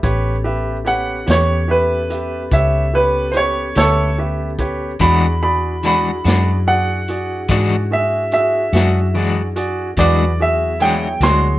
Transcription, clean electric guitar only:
5.00 5.25 E3 medium
5.00 5.26 G#3 medium
5.00 5.26 D4 medium
5.00 5.26 F#4 medium
5.83 6.09 E3 soft
5.83 6.09 G#3 medium
5.83 6.10 D4 medium
5.83 6.10 F#4 medium
6.25 6.52 G#3 soft
6.25 6.51 D4 soft
6.25 6.50 F#4 soft
7.49 7.74 E3 medium
7.49 7.75 G#3 medium
7.49 7.75 D4 medium
7.49 7.75 F#4 medium
8.73 9.00 G#3 soft
8.73 8.99 D4 soft
8.73 8.98 F#4 soft
9.15 9.40 E3 soft
9.15 9.41 G#3 medium
9.15 9.41 D4 medium
9.15 9.42 F#4 medium
9.99 10.23 E3 medium
9.99 10.24 G#3 medium
9.99 10.24 D4 medium
9.99 10.24 F#4 medium
10.81 11.06 E3 medium
10.81 11.07 G#3 medium
10.81 11.07 D4 medium
10.81 11.08 F#4 medium
11.22 11.49 G#3 soft
11.22 11.48 D4 soft
11.22 11.47 F#4 soft

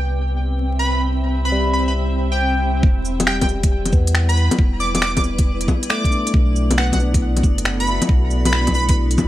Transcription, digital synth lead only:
0.79 1.02 B5 medium
1.45 1.73 B5 medium
1.73 1.83 B5 medium
1.88 1.93 B5 medium
2.32 2.83 G5 medium
3.27 3.37 G5 medium
3.42 3.46 G5 medium
4.29 4.52 B5 medium
4.80 4.90 D6 medium
4.95 5.00 D6 medium
5.02 5.12 D6 medium
5.17 5.22 D6 medium
5.90 6.34 D6 medium
6.78 6.87 F#5 medium
6.94 6.98 F#5 medium
7.80 8.03 B5 medium
8.46 8.74 B5 medium
8.75 8.84 B5 medium
8.89 8.94 B5 medium

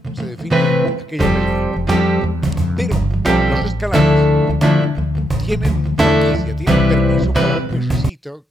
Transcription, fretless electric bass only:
1.21 1.65 F1 medium
1.76 1.87 F1 medium
1.89 2.17 F2 medium
2.23 2.51 E2 medium
2.57 2.85 F2 medium
2.91 3.19 G1 medium
3.27 3.54 B1 medium
3.61 3.88 A1 medium
3.94 4.39 D2 medium
4.49 4.60 D2 medium
4.63 4.91 D3 medium
4.97 5.25 D2 medium
5.30 5.64 A1 medium
5.64 5.93 D2 medium
6.00 6.34 E2 medium
6.34 6.62 D2 medium
6.67 7.12 C2 medium
7.22 7.33 C2 medium
7.36 7.64 C3 medium
7.71 7.99 B2 medium
8.04 8.09 C3 medium

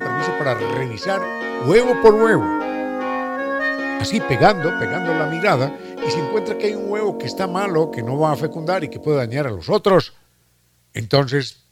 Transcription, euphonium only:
0.00 0.19 A#3 medium
0.20 0.79 F#3 medium
1.03 1.84 A#3 medium
1.83 2.22 C#4 loud
2.20 2.61 D#4 loud
2.59 3.39 C4 loud
3.37 4.20 C#4 loud
4.19 4.63 B3 medium
4.62 5.07 A#3 loud
5.06 5.31 C#4 medium
5.29 5.51 A#3 medium
5.51 5.79 G#3 medium
5.78 5.99 F#3 medium
6.00 9.64 A#3 medium

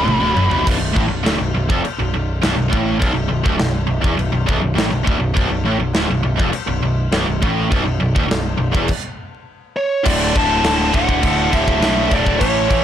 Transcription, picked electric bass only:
0.07 0.21 A1 loud
0.21 0.36 D1 medium
0.36 0.50 F#1 loud
0.51 0.65 B0 loud
0.67 0.79 B0 loud
0.80 0.94 B0 medium
0.96 1.08 A1 loud
1.09 1.23 B0 medium
1.24 1.38 D1 medium
1.39 1.53 B0 medium
1.54 1.68 B0 medium
1.70 1.83 F1 loud
1.85 muted picked electric bass stroke soft
2.00 2.13 B0 medium
2.14 2.41 B0 medium
2.43 2.57 B0 loud
2.58 2.71 B0 medium
2.73 3.00 A1 loud
3.02 3.14 B0 medium
3.15 3.29 B0 medium
3.30 3.44 B0 medium
3.46 3.59 D1 medium
3.60 3.88 B0 medium
3.89 4.03 B0 medium
4.04 4.18 E1 medium
4.19 4.32 B0 medium
4.33 4.47 B0 medium
4.49 4.62 B0 loud
4.63 4.76 B0 medium
4.76 4.90 A1 loud
4.90 5.05 B0 medium
5.07 5.19 D1 loud
5.19 5.34 B0 medium
5.37 5.49 B0 loud
5.50 5.64 B0 medium
5.65 5.79 A1 loud
5.79 5.93 B0 medium
5.95 6.09 D1 loud
6.09 6.23 B0 medium
6.24 6.38 B0 medium
6.39 6.53 F1 loud
6.53 muted picked electric bass stroke soft
6.68 6.82 B0 medium
6.83 7.10 B0 medium
7.12 7.26 B0 medium
7.28 7.41 B0 medium
7.43 7.70 A1 loud
7.72 7.85 B0 loud
7.86 8.00 B0 medium
8.01 8.14 B0 medium
8.16 8.29 D1 medium
8.29 8.57 B0 medium
8.59 8.73 B0 medium
8.74 8.88 E1 loud
10.06 10.32 D1 medium
10.36 10.61 D1 loud
10.64 10.90 D1 medium
10.94 11.20 D1 loud
11.23 11.49 D1 loud
11.53 11.79 D1 loud
11.81 12.07 B1 medium
12.12 12.37 D1 medium
12.41 12.67 A1 loud
12.70 12.83 A1 loud

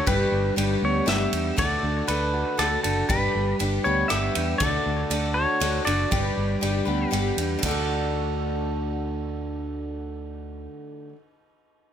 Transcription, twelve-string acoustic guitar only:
0.07 0.55 G3 medium
0.07 0.56 D4 medium
0.07 0.56 G4 medium
0.07 0.57 B4 medium
0.56 1.05 G3 soft
0.56 1.07 D4 soft
0.56 1.06 G4 soft
0.56 1.07 B4 soft
1.06 1.57 G3 medium
1.06 1.57 D4 medium
1.06 1.58 G4 medium
1.06 1.58 B4 medium
1.57 2.08 D3 medium
1.57 2.06 A3 medium
1.57 2.08 D4 medium
1.57 2.08 F#4 medium
1.57 2.09 A4 medium
2.07 2.56 A3 soft
2.07 2.58 D4 medium
2.07 2.58 F#4 soft
2.07 2.59 A4 soft
2.58 3.08 A3 soft
2.58 3.09 D4 medium
2.58 3.09 F#4 medium
2.58 3.10 A4 medium
3.09 3.58 G3 medium
3.09 3.60 D4 medium
3.09 3.60 G4 medium
3.09 3.60 B4 medium
3.59 3.85 G3 soft
3.59 3.85 D4 soft
3.59 3.85 G4 soft
3.59 3.84 B4 soft
3.85 4.09 D4 soft
3.85 4.10 G4 soft
3.85 4.10 B4 soft
4.09 4.60 G3 medium
4.09 4.61 D4 medium
4.09 4.61 G4 medium
4.09 4.61 B4 medium
4.61 5.11 D3 medium
4.61 5.09 A3 medium
4.61 5.11 D4 medium
4.61 5.11 F#4 medium
4.61 5.11 A4 medium
5.10 5.59 A3 soft
5.10 5.61 D4 soft
5.10 5.60 F#4 soft
5.10 5.62 A4 medium
5.60 5.86 A3 medium
5.60 5.86 D4 soft
5.60 5.85 F#4 medium
5.60 5.83 A4 medium
5.85 6.11 D4 soft
5.85 6.12 F#4 soft
5.85 6.11 A4 soft
6.11 6.60 G3 medium
6.11 6.61 D4 medium
6.11 6.62 G4 medium
6.11 6.62 B4 medium
6.61 6.87 G3 soft
6.61 6.86 D4 soft
6.61 6.85 G4 soft
6.61 6.84 B4 medium
6.85 7.10 D4 soft
6.85 7.11 G4 soft
6.85 7.12 B4 soft
7.11 7.62 G3 medium
7.11 7.63 D4 medium
7.11 7.63 G4 medium
7.11 7.63 B4 medium
7.59 11.09 D3 medium
7.59 11.12 A3 medium
7.66 11.16 D4 medium
7.66 11.19 F#4 medium
7.71 11.21 A4 medium

